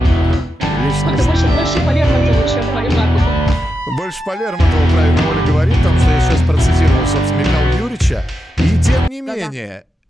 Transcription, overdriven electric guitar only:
0, 0, Header, 1, 3, 480
1, 0, Start_track
1, 0, Tempo, 568182
1, 32, Time_signature, 4, 2, 24, 8
1, 7668, End_track
2, 0, Start_track
2, 0, Title_t, "Overdriven electric guitar"
2, 0, Program_c, 0, 29
2, 27, Note_on_c, 0, 40, 79
2, 32, Note_on_c, 0, 47, 92
2, 45, Note_on_c, 0, 52, 100
2, 263, Note_off_c, 0, 40, 0
2, 266, Note_off_c, 0, 47, 0
2, 272, Note_off_c, 0, 52, 0
2, 515, Note_on_c, 0, 43, 77
2, 522, Note_on_c, 0, 50, 89
2, 525, Note_on_c, 0, 55, 108
2, 990, Note_off_c, 0, 43, 0
2, 994, Note_off_c, 0, 50, 0
2, 995, Note_off_c, 0, 55, 0
2, 1000, Note_on_c, 0, 40, 97
2, 1002, Note_on_c, 0, 47, 84
2, 1008, Note_on_c, 0, 52, 96
2, 1230, Note_off_c, 0, 47, 0
2, 1232, Note_off_c, 0, 40, 0
2, 1234, Note_on_c, 0, 50, 90
2, 1236, Note_off_c, 0, 52, 0
2, 1236, Note_on_c, 0, 43, 88
2, 1243, Note_on_c, 0, 55, 89
2, 1470, Note_off_c, 0, 50, 0
2, 1471, Note_off_c, 0, 43, 0
2, 1475, Note_off_c, 0, 55, 0
2, 1485, Note_on_c, 0, 40, 60
2, 1485, Note_on_c, 0, 47, 60
2, 1675, Note_off_c, 0, 40, 0
2, 1675, Note_off_c, 0, 47, 0
2, 1716, Note_on_c, 0, 40, 97
2, 1722, Note_on_c, 0, 47, 94
2, 1726, Note_on_c, 0, 52, 97
2, 1952, Note_off_c, 0, 40, 0
2, 1955, Note_off_c, 0, 47, 0
2, 1957, Note_off_c, 0, 52, 0
2, 1961, Note_on_c, 0, 50, 90
2, 1964, Note_on_c, 0, 43, 82
2, 1967, Note_on_c, 0, 55, 90
2, 2428, Note_off_c, 0, 43, 0
2, 2431, Note_off_c, 0, 50, 0
2, 2431, Note_on_c, 0, 40, 88
2, 2434, Note_off_c, 0, 55, 0
2, 2435, Note_on_c, 0, 47, 83
2, 2438, Note_on_c, 0, 52, 96
2, 2664, Note_off_c, 0, 47, 0
2, 2668, Note_on_c, 0, 50, 83
2, 2670, Note_off_c, 0, 40, 0
2, 2673, Note_off_c, 0, 52, 0
2, 2676, Note_on_c, 0, 57, 84
2, 2677, Note_on_c, 0, 62, 90
2, 2908, Note_off_c, 0, 50, 0
2, 2913, Note_off_c, 0, 57, 0
2, 2913, Note_off_c, 0, 62, 0
2, 3882, Note_on_c, 0, 40, 81
2, 3888, Note_on_c, 0, 47, 87
2, 3890, Note_on_c, 0, 52, 101
2, 4348, Note_off_c, 0, 40, 0
2, 4351, Note_on_c, 0, 43, 90
2, 4358, Note_off_c, 0, 47, 0
2, 4358, Note_off_c, 0, 52, 0
2, 4361, Note_on_c, 0, 55, 91
2, 4363, Note_on_c, 0, 50, 85
2, 4590, Note_off_c, 0, 43, 0
2, 4595, Note_off_c, 0, 55, 0
2, 4596, Note_off_c, 0, 50, 0
2, 4597, Note_on_c, 0, 40, 62
2, 4599, Note_on_c, 0, 47, 66
2, 4791, Note_off_c, 0, 40, 0
2, 4792, Note_off_c, 0, 47, 0
2, 4820, Note_on_c, 0, 40, 89
2, 4820, Note_on_c, 0, 47, 88
2, 4827, Note_on_c, 0, 52, 106
2, 5060, Note_off_c, 0, 47, 0
2, 5063, Note_off_c, 0, 40, 0
2, 5067, Note_off_c, 0, 52, 0
2, 5070, Note_on_c, 0, 47, 91
2, 5078, Note_on_c, 0, 54, 84
2, 5078, Note_on_c, 0, 59, 93
2, 5302, Note_off_c, 0, 47, 0
2, 5310, Note_on_c, 0, 40, 61
2, 5312, Note_off_c, 0, 54, 0
2, 5312, Note_off_c, 0, 59, 0
2, 5312, Note_on_c, 0, 47, 74
2, 5507, Note_off_c, 0, 40, 0
2, 5508, Note_off_c, 0, 47, 0
2, 5549, Note_on_c, 0, 47, 109
2, 5552, Note_on_c, 0, 40, 91
2, 5555, Note_on_c, 0, 52, 102
2, 5787, Note_off_c, 0, 47, 0
2, 5788, Note_off_c, 0, 40, 0
2, 5790, Note_off_c, 0, 52, 0
2, 5802, Note_on_c, 0, 43, 91
2, 5811, Note_on_c, 0, 50, 90
2, 5814, Note_on_c, 0, 55, 94
2, 6272, Note_off_c, 0, 43, 0
2, 6277, Note_off_c, 0, 50, 0
2, 6278, Note_off_c, 0, 55, 0
2, 6287, Note_on_c, 0, 47, 94
2, 6293, Note_on_c, 0, 54, 86
2, 6296, Note_on_c, 0, 59, 99
2, 6515, Note_off_c, 0, 47, 0
2, 6517, Note_off_c, 0, 54, 0
2, 6519, Note_off_c, 0, 59, 0
2, 7252, Note_on_c, 0, 40, 64
2, 7257, Note_on_c, 0, 47, 70
2, 7434, Note_off_c, 0, 40, 0
2, 7437, Note_off_c, 0, 47, 0
2, 7481, Note_on_c, 0, 40, 104
2, 7490, Note_on_c, 0, 47, 99
2, 7492, Note_on_c, 0, 52, 111
2, 7668, Note_off_c, 0, 40, 0
2, 7668, Note_off_c, 0, 47, 0
2, 7668, Note_off_c, 0, 52, 0
2, 7668, End_track
3, 0, Start_track
3, 0, Title_t, "Muted overdriven electric guitar strokes"
3, 273, Note_on_c, 9, 29, 52
3, 358, Note_off_c, 9, 29, 0
3, 7668, End_track
0, 0, End_of_file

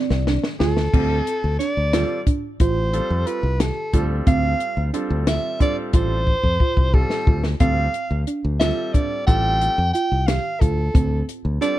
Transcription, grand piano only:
0, 0, Header, 1, 2, 480
1, 0, Start_track
1, 0, Key_signature, -1, "minor"
1, 0, Tempo, 667408
1, 672, Time_signature, 5, 3, 24, 8
1, 8477, End_track
2, 0, Start_track
2, 0, Title_t, "Grand piano"
2, 0, Program_c, 0, 0
2, 670, Note_on_c, 0, 55, 58
2, 670, Note_on_c, 0, 65, 56
2, 671, Note_on_c, 0, 60, 53
2, 671, Note_on_c, 0, 69, 64
2, 839, Note_off_c, 0, 55, 0
2, 839, Note_off_c, 0, 60, 0
2, 839, Note_off_c, 0, 65, 0
2, 839, Note_off_c, 0, 69, 0
2, 1388, Note_on_c, 0, 55, 56
2, 1389, Note_on_c, 0, 60, 53
2, 1389, Note_on_c, 0, 65, 52
2, 1390, Note_on_c, 0, 69, 61
2, 1557, Note_off_c, 0, 55, 0
2, 1557, Note_off_c, 0, 60, 0
2, 1558, Note_off_c, 0, 65, 0
2, 1558, Note_off_c, 0, 69, 0
2, 2109, Note_on_c, 0, 55, 56
2, 2109, Note_on_c, 0, 60, 51
2, 2110, Note_on_c, 0, 65, 53
2, 2110, Note_on_c, 0, 69, 63
2, 2445, Note_off_c, 0, 55, 0
2, 2445, Note_off_c, 0, 60, 0
2, 2445, Note_off_c, 0, 65, 0
2, 2445, Note_off_c, 0, 69, 0
2, 2828, Note_on_c, 0, 55, 66
2, 2829, Note_on_c, 0, 65, 57
2, 2830, Note_on_c, 0, 60, 55
2, 2830, Note_on_c, 0, 69, 68
2, 3500, Note_off_c, 0, 55, 0
2, 3500, Note_off_c, 0, 65, 0
2, 3501, Note_off_c, 0, 60, 0
2, 3501, Note_off_c, 0, 69, 0
2, 3550, Note_on_c, 0, 55, 60
2, 3550, Note_on_c, 0, 60, 60
2, 3552, Note_on_c, 0, 65, 58
2, 3552, Note_on_c, 0, 69, 69
2, 4016, Note_off_c, 0, 55, 0
2, 4017, Note_off_c, 0, 60, 0
2, 4017, Note_off_c, 0, 65, 0
2, 4017, Note_off_c, 0, 69, 0
2, 4027, Note_on_c, 0, 55, 64
2, 4027, Note_on_c, 0, 65, 60
2, 4027, Note_on_c, 0, 69, 67
2, 4028, Note_on_c, 0, 60, 64
2, 4257, Note_off_c, 0, 55, 0
2, 4258, Note_off_c, 0, 65, 0
2, 4259, Note_off_c, 0, 60, 0
2, 4259, Note_off_c, 0, 69, 0
2, 4268, Note_on_c, 0, 55, 55
2, 4268, Note_on_c, 0, 65, 56
2, 4270, Note_on_c, 0, 60, 53
2, 4270, Note_on_c, 0, 69, 64
2, 4436, Note_off_c, 0, 55, 0
2, 4436, Note_off_c, 0, 65, 0
2, 4437, Note_off_c, 0, 60, 0
2, 4437, Note_off_c, 0, 69, 0
2, 4989, Note_on_c, 0, 65, 46
2, 4990, Note_on_c, 0, 55, 56
2, 4990, Note_on_c, 0, 69, 59
2, 4991, Note_on_c, 0, 60, 48
2, 5325, Note_off_c, 0, 55, 0
2, 5325, Note_off_c, 0, 65, 0
2, 5326, Note_off_c, 0, 60, 0
2, 5326, Note_off_c, 0, 69, 0
2, 5467, Note_on_c, 0, 55, 58
2, 5467, Note_on_c, 0, 60, 49
2, 5467, Note_on_c, 0, 65, 53
2, 5467, Note_on_c, 0, 69, 64
2, 5636, Note_off_c, 0, 55, 0
2, 5636, Note_off_c, 0, 60, 0
2, 5636, Note_off_c, 0, 65, 0
2, 5636, Note_off_c, 0, 69, 0
2, 6182, Note_on_c, 0, 55, 56
2, 6183, Note_on_c, 0, 65, 52
2, 6184, Note_on_c, 0, 60, 51
2, 6185, Note_on_c, 0, 69, 62
2, 6657, Note_off_c, 0, 60, 0
2, 6657, Note_off_c, 0, 65, 0
2, 6658, Note_off_c, 0, 55, 0
2, 6658, Note_off_c, 0, 69, 0
2, 6667, Note_on_c, 0, 65, 62
2, 6668, Note_on_c, 0, 60, 62
2, 6669, Note_on_c, 0, 55, 63
2, 6669, Note_on_c, 0, 69, 78
2, 7005, Note_off_c, 0, 60, 0
2, 7005, Note_off_c, 0, 65, 0
2, 7006, Note_off_c, 0, 55, 0
2, 7006, Note_off_c, 0, 69, 0
2, 8349, Note_on_c, 0, 55, 53
2, 8350, Note_on_c, 0, 60, 50
2, 8350, Note_on_c, 0, 65, 49
2, 8351, Note_on_c, 0, 69, 62
2, 8477, Note_off_c, 0, 55, 0
2, 8477, Note_off_c, 0, 60, 0
2, 8477, Note_off_c, 0, 65, 0
2, 8477, Note_off_c, 0, 69, 0
2, 8477, End_track
0, 0, End_of_file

